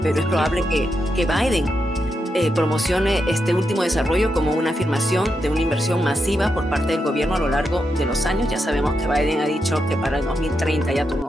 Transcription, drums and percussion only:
0.02 shaker
0.16 shaker
0.32 shaker
0.45 finger snap, kick, shaker
0.62 shaker
0.76 shaker
0.92 shaker
1.06 shaker
1.22 shaker
1.35 kick, shaker
1.52 shaker
1.65 kick, shaker
1.96 shaker
2.12 shaker
2.26 shaker
2.42 shaker
2.56 shaker
2.72 shaker
2.85 finger snap, kick, shaker
3.16 shaker
3.32 shaker
3.46 shaker
3.62 shaker
3.76 shaker
3.92 shaker
4.05 kick, shaker
4.36 shaker
4.52 shaker
4.66 shaker
4.82 shaker
4.96 shaker
5.12 shaker
5.25 finger snap, kick, shaker
5.42 shaker
5.56 shaker
5.72 shaker
5.86 shaker
6.02 shaker
6.15 kick, shaker
6.32 shaker
6.45 kick, shaker
6.76 shaker
6.92 shaker
7.06 shaker
7.22 shaker
7.36 shaker
7.52 shaker
7.65 finger snap, kick, shaker
7.96 shaker
8.12 shaker
8.26 shaker
8.42 shaker
8.56 shaker
8.72 shaker
8.86 kick, shaker
9.02 shaker
9.16 shaker
9.31 shaker
9.46 shaker
9.62 shaker
9.76 shaker
9.92 shaker
10.05 finger snap, kick, shaker
10.22 shaker
10.36 shaker
10.52 shaker
10.65 cross-stick, shaker
10.81 cross-stick, shaker
10.95 kick, shaker
11.12 cross-stick, shaker

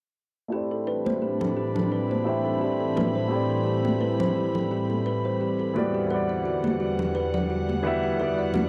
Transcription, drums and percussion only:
1.06 high conga
1.41 low conga
1.76 low conga
2.11 high conga
2.97 high conga, low conga
3.85 high conga
4.20 low conga
4.55 low conga
4.89 high conga
5.76 high conga
6.64 high conga
6.99 low conga
7.34 low conga
7.69 high conga
8.54 high conga, low conga

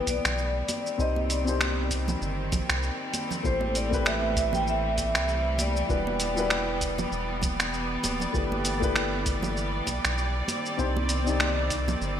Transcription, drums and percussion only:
0.07 kick, closed hi-hat, high conga, shaker
0.25 finger snap, shaker
0.38 shaker
0.69 closed hi-hat, high conga, shaker
0.86 shaker
0.99 kick, shaker
1.16 high conga
1.30 closed hi-hat, shaker
1.47 shaker
1.60 finger snap, high conga, shaker
1.91 kick, closed hi-hat, shaker
2.08 high conga, low conga, shaker
2.22 shaker
2.52 kick, closed hi-hat, high conga, low conga, shaker
2.69 finger snap, shaker
2.83 shaker
3.14 closed hi-hat, high conga, shaker
3.31 low conga, shaker
3.44 kick, shaker
3.61 high conga
3.75 closed hi-hat, shaker
3.92 kick, shaker
4.05 finger snap, high conga, shaker
4.36 kick, closed hi-hat, shaker
4.53 high conga, low conga, shaker
4.67 shaker
4.97 kick, closed hi-hat, high conga, shaker
5.15 finger snap, shaker
5.28 shaker
5.59 closed hi-hat, high conga, shaker
5.76 shaker
5.89 kick, shaker
6.07 high conga
6.20 closed hi-hat, shaker
6.37 shaker
6.50 finger snap, high conga, shaker
6.81 kick, closed hi-hat, shaker
6.98 high conga, low conga, shaker
7.12 shaker
7.41 kick, closed hi-hat, high conga, low conga, shaker
7.60 finger snap, shaker
7.74 shaker
8.03 closed hi-hat, high conga, shaker
8.20 low conga, shaker
8.34 kick, shaker
8.52 high conga
8.65 closed hi-hat, shaker
8.82 kick, shaker
8.96 finger snap, high conga, shaker
9.26 kick, closed hi-hat, shaker
9.43 high conga, low conga, shaker
9.57 shaker
9.87 kick, closed hi-hat, high conga, shaker
10.05 finger snap, shaker
10.18 shaker
10.48 closed hi-hat, high conga, shaker
10.66 shaker
10.79 kick, shaker
10.97 high conga
11.09 closed hi-hat, shaker
11.27 shaker
11.40 finger snap, high conga, shaker
11.70 kick, closed hi-hat, shaker
11.88 high conga, low conga, shaker
12.02 shaker

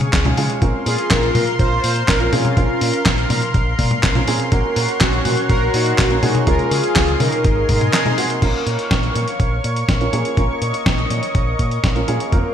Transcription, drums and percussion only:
0.01 closed hi-hat, high tom
0.13 kick, snare, clap, closed hi-hat
0.25 closed hi-hat, high tom
0.37 open hi-hat
0.50 closed hi-hat
0.62 kick, closed hi-hat
0.86 open hi-hat
0.98 closed hi-hat
1.11 kick, snare, clap, closed hi-hat
1.23 closed hi-hat
1.35 open hi-hat, high tom
1.47 closed hi-hat
1.59 kick, closed hi-hat
1.84 open hi-hat
1.96 closed hi-hat
2.08 kick, snare, clap, open hi-hat
2.20 closed hi-hat
2.33 open hi-hat, high tom
2.45 closed hi-hat, high tom
2.57 kick, closed hi-hat
2.81 open hi-hat
2.93 closed hi-hat
3.06 kick, snare, clap, closed hi-hat
3.18 closed hi-hat
3.30 open hi-hat, high tom
3.42 closed hi-hat
3.54 kick, closed hi-hat
3.79 kick, open hi-hat, high tom
3.91 closed hi-hat, high tom
4.03 kick, snare, clap, closed hi-hat
4.15 closed hi-hat, high tom
4.28 open hi-hat
4.40 closed hi-hat
4.52 kick, closed hi-hat
4.76 open hi-hat
4.89 closed hi-hat
5.01 kick, snare, clap, closed hi-hat
5.13 closed hi-hat
5.25 open hi-hat, high tom
5.37 closed hi-hat
5.50 kick, closed hi-hat
5.74 open hi-hat
5.86 closed hi-hat
5.98 kick, snare, clap, open hi-hat
6.11 closed hi-hat
6.23 open hi-hat, high tom
6.35 closed hi-hat, high tom
6.47 kick, closed hi-hat
6.59 closed hi-hat
6.71 open hi-hat
6.84 closed hi-hat
6.96 kick, snare, clap, open hi-hat
7.08 closed hi-hat
7.20 open hi-hat, high tom
7.32 closed hi-hat
7.44 kick, closed hi-hat
7.69 kick, open hi-hat, high tom
7.81 closed hi-hat, high tom
7.93 snare, clap, closed hi-hat
8.06 closed hi-hat, high tom
8.18 open hi-hat
8.30 closed hi-hat
8.42 kick, closed hi-hat, crash
8.67 closed hi-hat
8.79 closed hi-hat
8.91 kick, snare, closed hi-hat
9.03 closed hi-hat
9.15 closed hi-hat
9.28 closed hi-hat
9.40 kick, closed hi-hat
9.64 closed hi-hat
9.76 closed hi-hat
9.88 kick, snare, closed hi-hat
10.01 closed hi-hat
10.13 closed hi-hat
10.25 closed hi-hat
10.37 kick, closed hi-hat
10.62 closed hi-hat
10.74 closed hi-hat
10.86 kick, snare, closed hi-hat
10.98 closed hi-hat
11.10 closed hi-hat
11.23 closed hi-hat
11.35 kick, closed hi-hat
11.59 kick, closed hi-hat
11.71 closed hi-hat
11.84 kick, snare, closed hi-hat
11.96 closed hi-hat
12.08 closed hi-hat
12.20 closed hi-hat
12.32 kick, closed hi-hat

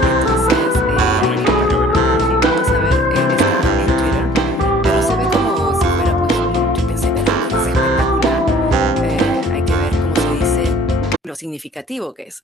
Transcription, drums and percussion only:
0.03 kick, closed hi-hat
0.28 snare, closed hi-hat
0.50 finger snap, snare, closed hi-hat
0.75 kick, closed hi-hat
0.98 kick, closed hi-hat
1.23 closed hi-hat
1.35 snare
1.47 finger snap, snare, closed hi-hat
1.60 snare
1.70 kick, closed hi-hat
1.95 kick, closed hi-hat
2.20 snare, closed hi-hat
2.42 finger snap, snare, closed hi-hat
2.67 kick, closed hi-hat
2.91 kick, closed hi-hat
3.16 closed hi-hat
3.28 snare
3.39 finger snap, snare, closed hi-hat
3.52 snare
3.63 kick, closed hi-hat
3.88 kick, closed hi-hat
4.12 kick, closed hi-hat
4.36 finger snap, snare, closed hi-hat
4.61 kick, closed hi-hat
4.84 kick, closed hi-hat
5.10 closed hi-hat
5.22 snare
5.32 finger snap, snare, closed hi-hat
5.47 snare
5.57 closed hi-hat
5.81 kick, closed hi-hat
6.05 kick, closed hi-hat
6.29 finger snap, snare, closed hi-hat
6.55 closed hi-hat
6.78 kick, closed hi-hat
7.03 kick, closed hi-hat
7.15 snare
7.27 finger snap, snare, closed hi-hat
7.40 snare
7.50 closed hi-hat
7.75 kick, closed hi-hat
7.98 kick, snare, closed hi-hat
8.23 finger snap, snare, closed hi-hat
8.48 kick, closed hi-hat
8.71 kick, closed hi-hat
8.96 closed hi-hat
9.09 snare
9.19 finger snap, snare, closed hi-hat
9.33 snare
9.43 closed hi-hat
9.68 kick, closed hi-hat
9.92 kick, snare, closed hi-hat
10.16 finger snap, snare, closed hi-hat
10.41 kick, closed hi-hat
10.64 kick, closed hi-hat
10.89 kick, closed hi-hat
11.02 snare
11.12 finger snap

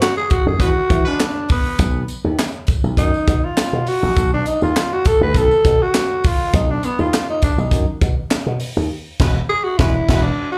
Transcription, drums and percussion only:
0.02 snare, clap, closed hi-hat
0.30 kick, closed hi-hat
0.60 kick, closed hi-hat
0.90 kick, closed hi-hat
1.20 snare, clap, closed hi-hat
1.49 kick, open hi-hat
1.79 kick, closed hi-hat, tambourine
2.08 closed hi-hat, tambourine
2.39 snare, clap, closed hi-hat, tambourine
2.67 kick, closed hi-hat, tambourine
2.84 tambourine
2.97 kick, closed hi-hat, tambourine
3.14 tambourine
3.28 kick, closed hi-hat, tambourine
3.57 snare, clap, closed hi-hat, tambourine
3.87 open hi-hat, tambourine
4.17 kick, closed hi-hat, tambourine
4.46 closed hi-hat, tambourine
4.61 tambourine
4.76 snare, clap, closed hi-hat, tambourine
5.05 kick, closed hi-hat, tambourine
5.34 kick, closed hi-hat, tambourine
5.51 tambourine
5.65 kick, closed hi-hat, tambourine
5.94 snare, clap, closed hi-hat, tambourine
6.24 kick, open hi-hat, tambourine
6.54 kick, closed hi-hat, tambourine
6.83 closed hi-hat, tambourine
6.99 tambourine
7.13 snare, clap, closed hi-hat, tambourine
7.42 kick, closed hi-hat, tambourine
7.58 tambourine
7.71 kick, closed hi-hat, tambourine
8.01 kick, closed hi-hat, tambourine
8.31 snare, clap, closed hi-hat, tambourine
8.60 open hi-hat, tambourine
8.76 tambourine
9.20 kick, snare, crash
9.79 kick, snare
10.09 kick, snare, crash

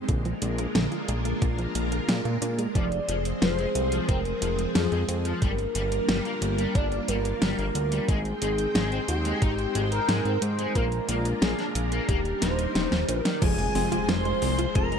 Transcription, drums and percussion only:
0.09 kick, closed hi-hat
0.25 closed hi-hat
0.42 closed hi-hat
0.58 closed hi-hat
0.75 snare, closed hi-hat
0.92 closed hi-hat
1.08 closed hi-hat
1.25 closed hi-hat
1.42 kick, closed hi-hat
1.58 closed hi-hat
1.75 closed hi-hat
1.92 closed hi-hat
2.09 snare, closed hi-hat
2.25 closed hi-hat
2.42 closed hi-hat
2.59 closed hi-hat
2.75 kick, closed hi-hat
2.92 closed hi-hat
3.09 closed hi-hat
3.25 closed hi-hat
3.42 snare, closed hi-hat
3.59 closed hi-hat
3.75 closed hi-hat
3.92 closed hi-hat
4.09 kick, closed hi-hat
4.25 closed hi-hat
4.42 closed hi-hat
4.59 closed hi-hat
4.75 snare, closed hi-hat
4.92 closed hi-hat
5.09 closed hi-hat
5.25 closed hi-hat
5.42 kick, closed hi-hat
5.58 closed hi-hat
5.75 closed hi-hat
5.92 closed hi-hat
6.09 snare, closed hi-hat
6.25 closed hi-hat
6.42 closed hi-hat
6.58 closed hi-hat
6.75 kick, closed hi-hat
6.92 closed hi-hat
7.08 closed hi-hat
7.25 closed hi-hat
7.42 snare, closed hi-hat
7.59 closed hi-hat
7.75 closed hi-hat
7.92 closed hi-hat
8.09 kick, closed hi-hat
8.25 closed hi-hat
8.42 closed hi-hat
8.58 closed hi-hat
8.75 snare, closed hi-hat
8.92 closed hi-hat
9.08 closed hi-hat
9.25 closed hi-hat
9.42 kick, closed hi-hat
9.59 closed hi-hat
9.75 closed hi-hat
9.92 closed hi-hat
10.09 snare, closed hi-hat
10.25 closed hi-hat
10.42 closed hi-hat
10.59 closed hi-hat
10.75 kick, closed hi-hat
10.92 closed hi-hat
11.09 closed hi-hat
11.25 closed hi-hat
11.42 snare, closed hi-hat
11.59 snare, closed hi-hat
11.75 closed hi-hat
11.92 closed hi-hat
12.09 kick, closed hi-hat
12.25 closed hi-hat
12.42 snare, closed hi-hat
12.59 closed hi-hat
12.75 snare, closed hi-hat
12.92 snare, closed hi-hat
13.09 closed hi-hat
13.25 snare, closed hi-hat
13.42 kick, closed hi-hat, crash
13.59 closed hi-hat
13.75 open hi-hat
13.92 closed hi-hat
14.09 snare, closed hi-hat
14.25 closed hi-hat
14.42 open hi-hat
14.59 closed hi-hat
14.75 kick, closed hi-hat
14.92 closed hi-hat

